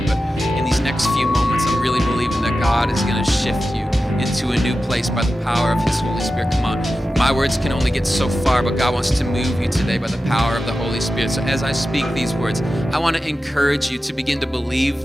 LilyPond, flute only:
\new Staff \with { instrumentName = "Flute" } { \time 4/4 \key a \mixolydian \tempo 4 = 93 g''8 a''8 r8 cis'''2~ cis'''8 | b''8 a''8 g''2~ g''8 r8 | r8 a''4 fis''4 e''16 e''4 cis''16 | b'2. r4 |
e''1 | }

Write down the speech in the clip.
but in these next few moments, I'm really believing that God is going to shift you into a new place by the power of His Holy Spirit. Come on, my words can only get so far, but God wants to move you today by the power of the Holy Spirit. So as I speak these words, I want to encourage you to begin to believe